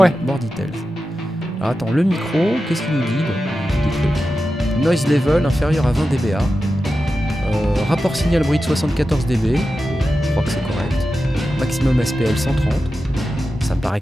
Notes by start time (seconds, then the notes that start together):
0.05 A2 E3
0.28 A2 E3
0.51 A2 F#3
0.73 A2 E3
0.96 A2 E3
1.19 A2 E3
1.42 A2 F#3
1.65 A2 E3
1.87 A2 E3
2.11 A2 E3 E4 C5
2.33 A2 F#3 E4 C5
2.55 A2 E3 E4 C5
2.79 A2 E3 A4 D5
3.02 A2 E3 F4 A4 D5
3.24 A2 F#3 A4 D5
3.46 A2 E3 G4 E5
3.69 D2 D3 A3 F4 D5, kick, closed hi-hat
3.90 D2 D3 A3 F4 D5, closed hi-hat
4.03 kick
4.15 F2 D3 B3 F4 D5, snare, closed hi-hat
4.37 F2 D3 A3, closed hi-hat
4.59 A2 D3 A3, kick, closed hi-hat
4.81 A2 D3 A3, closed hi-hat
5.04 B2 D3 B3, snare, closed hi-hat
5.27 B2 D3 A3, kick, closed hi-hat
5.50 D2 D3 A3, kick, closed hi-hat
5.71 D2 D3 A3, closed hi-hat
5.84 kick
5.94 F2 D3 B3, snare, closed hi-hat
6.16 F2 D3 A3, closed hi-hat
6.40 G2 D3 A3, kick, closed hi-hat
6.62 G2 D3 A3, closed hi-hat
6.84 D2 D3 B3 D5 G5, snare, closed hi-hat
7.07 G#1 D3 A3, kick, closed hi-hat
7.29 A1 A2 E3, kick, closed hi-hat
7.52 A1 A2 E3 C5 A5, closed hi-hat
7.64 kick
7.75 C2 A2 F#3 C5 G5, snare, closed hi-hat
7.97 C2 A2 E3 G4 E5, closed hi-hat
8.19 E2 A2 E3 A4 E5, kick, closed hi-hat
8.43 E2 A2 E3, closed hi-hat
8.66 F2 A2 F#3, snare, closed hi-hat
8.88 F2 A2 E3, kick, closed hi-hat
9.11 A1 A2 E3, kick, closed hi-hat
9.34 A1 A2 E3, closed hi-hat
9.45 kick
9.55 C2 A2 F#3 C5 G5, snare, closed hi-hat
9.77 C2 A2 E3 G4 E5, closed hi-hat
10.00 D2 A2 E3 A4 D5, kick, closed hi-hat
10.23 D2 A2 E3, closed hi-hat
10.45 A1 A2 F#3, snare, closed hi-hat
10.68 A1 A2 E3 E4 C5, snare
10.80 floor tom
10.90 F1 F2 C3 F4 D5, kick, closed hi-hat
11.12 F1 F2 C3 E4 C5, closed hi-hat
11.25 kick
11.35 A1 F2 D3 E4 C5, snare, closed hi-hat
11.57 A1 F2 C3, closed hi-hat
11.80 C2 F2 C3, kick, closed hi-hat
12.02 C2 F2 C3, closed hi-hat
12.25 D2 F2 D3, snare, closed hi-hat
12.48 D2 F2 C3, kick, closed hi-hat
12.70 F1 F2 C3, kick, closed hi-hat
12.92 F1 F2 C3, closed hi-hat
13.05 kick
13.14 A1 F2 D3, snare, closed hi-hat
13.37 A1 F2 C3, closed hi-hat
13.61 A1 F2 C3, kick, closed hi-hat
13.83 A1 F2 C3, closed hi-hat